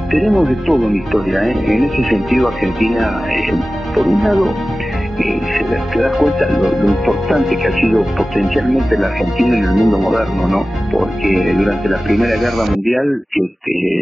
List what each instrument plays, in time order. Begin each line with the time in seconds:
Already playing: sub bass F1, trombone section C3 F3, ambient pad F3 C4 F4 C5, french horn section C4, violin section G#5
0.08 double bass section F2, cello section G#3, viola section C4, violin section C5
0.33 double bass section F2, viola section C4, violin section C5, taiko
0.45 double bass section F2, viola section C4, violin section C5
0.57 double bass section F2, cello section G#3, viola section C4, violin section C5
0.69 double bass section F2, viola section C4, violin section C5, taiko
0.82 double bass section F2, viola section C4, violin section C5
1.05 sub bass D#1, double bass section D#2, trombone section A#2 G3, cello section G3, ambient pad G3 A#3 A#4 G5, viola section D#4, french horn section D#4, violin section G5 A#5, taiko
1.29 double bass section D#2, viola section D#4, violin section G5
1.41 double bass section D#2, viola section D#4, violin section G5
1.54 double bass section D#2, cello section G3, viola section D#4, french horn section A#4, violin section G5, taiko
1.66 double bass section D#2, viola section D#4, violin section G5
1.78 double bass section D#2, viola section D#4, violin section G5
1.89 double bass section D#2, viola section D#4, violin section G5, taiko
2.02 double bass section D#2, cello section A#3, viola section D#4, french horn section G4, violin section G5
2.26 double bass section D#2, viola section D#4, violin section G5, taiko
2.39 double bass section D#2, viola section D#4, violin section G5
2.50 double bass section D#2, cello section C4, viola section D#4, violin section G5
2.63 double bass section D#2, viola section D#4, violin section G5, taiko
2.75 double bass section D#2, viola section D#4, french horn section F4, violin section G5
2.99 double bass section D#2, viola section D#4, french horn section D#4, violin section G5, taiko
3.24 double bass section D#2, viola section D#4, violin section G5
3.36 double bass section D#2, viola section D#4, violin section G5
3.48 double bass section D#2, cello section A#3, viola section D#4, violin section G5, taiko
3.60 double bass section D#2, viola section D#4, violin section G5
3.71 double bass section D#2, french horn section D4, viola section D#4, violin section G5
3.84 double bass section D#2, viola section D#4, violin section G5, taiko
3.96 double bass section D#2, viola section D#4, violin section G5
4.20 double bass section D#2, viola section D#4, violin section G5, taiko
4.33 double bass section D#2, viola section D#4, violin section G5
4.44 double bass section D#2, cello section G3, viola section D#4, french horn section A#4, violin section G5, taiko high
4.56 double bass section D#2, viola section D#4, violin section G5, taiko high
4.68 double bass section D#2, viola section D#4, violin section G5, taiko mid
4.81 taiko low
4.92 sub bass F1, double bass section F2, trombone section C3 F3, ambient pad F3 C4 F4 F5, cello section G#3, viola section C4, french horn section G#4, violin section F5 G#5, taiko
5.17 double bass section F2, viola section C4, violin section F5
5.29 double bass section F2, viola section C4, violin section F5
5.41 double bass section F2, cello section C4, viola section C4, violin section F5, taiko
5.53 double bass section F2, viola section C4, violin section F5
5.66 double bass section F2, viola section C4, violin section F5
5.77 double bass section F2, viola section C4, violin section F5, taiko
5.89 double bass section F2, viola section C4, french horn section C5, violin section F5
6.13 double bass section F2, viola section C4, violin section F5, taiko
6.25 double bass section F2, viola section C4, violin section F5
6.37 double bass section F2, cello section G#3, viola section C4, violin section F5
6.49 double bass section F2, viola section C4, violin section F5, taiko
6.62 double bass section F2, viola section C4, violin section F5
6.85 double bass section F2, cello section G3, viola section C4, french horn section A#4, violin section F5, taiko
7.10 double bass section F2, viola section C4, violin section F5
7.22 double bass section F2, viola section C4, violin section F5
7.34 double bass section F2, cello section F3, viola section C4, violin section F5, taiko
7.46 double bass section F2, viola section C4, violin section F5
7.58 double bass section F2, viola section C4, violin section F5
7.71 double bass section F2, viola section C4, violin section F5, taiko
7.83 double bass section F2, viola section C4, french horn section G#4, violin section F5
8.07 double bass section F2, viola section C4, violin section F5, taiko
8.19 double bass section F2, viola section C4, violin section F5
8.31 double bass section F2, cello section G#3, viola section C4, french horn section F4, violin section F5
8.42 double bass section F2, viola section C4, violin section F5, taiko
8.54 double bass section F2, viola section C4, violin section F5
8.79 sub bass A#1, double bass section A#1, trombone section A#2 F3, cello section G3, viola section A#3, ambient pad A#3, french horn section D#4, violin section F5 A#5, taiko
9.04 double bass section A#1, viola section A#3, violin section F5
9.15 double bass section A#1, viola section A#3, violin section F5
9.27 double bass section A#1, cello section F3, viola section A#3, french horn section A#4, violin section F5, taiko
9.40 double bass section A#1, viola section A#3, violin section F5
9.53 double bass section A#1, viola section A#3, violin section F5
9.64 double bass section A#1, viola section A#3, violin section F5, taiko
9.77 double bass section A#1, viola section A#3, french horn section G#4, violin section F5
10.01 double bass section A#1, viola section A#3, violin section F5, taiko
10.13 double bass section A#1, viola section A#3, violin section F5
10.25 double bass section A#1, cello section D#3, viola section A#3, french horn section G4, violin section F5
10.37 double bass section A#1, viola section A#3, violin section F5, taiko
10.49 double bass section A#1, viola section A#3, violin section F5
10.73 sub bass F1, double bass section F1, trombone section C3 G#3, ambient pad F3 G#3 F4 F5, cello section G#3, viola section C4, french horn section F4, violin section F5 G#5, taiko, reverse cymbal
10.86 taiko low-mid
10.98 double bass section F1, viola section C4, violin section F5, taiko low-mid
11.10 double bass section F1, viola section C4, violin section F5
11.22 double bass section F1, viola section C4, violin section F5, taiko
11.34 double bass section F1, viola section C4, violin section F5, taiko low-mid
11.46 double bass section F1, viola section C4, violin section F5, taiko low-mid
11.58 double bass section F1, viola section C4, violin section F5, taiko
11.71 double bass section F1, viola section C4, violin section F5
11.95 double bass section F1, viola section C4, violin section F5, taiko
12.07 double bass section F1, viola section C4, violin section F5
12.19 double bass section F1, viola section C4, violin section F5
12.31 double bass section F1, viola section C4, violin section F5, taiko
12.43 double bass section F1, viola section C4, violin section F5, taiko low-mid
12.56 taiko low-mid
12.67 sub bass F1, trombone section F2 F3, double bass section F2, cello section C3, ambient pad F3 C4 F4 F5, viola section G#3 C4, french horn section C4 F4, violin section F4 G#4 C5, taiko, impact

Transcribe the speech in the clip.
Tenemos de todo una historia, ¿eh? En ese sentido, Argentina, eh, por un lado, eh, te das cuenta lo, lo importante que ha sido potencialmente la Argentina en el mundo moderno, ¿no? Porque durante la Primera Guerra Mundial, este,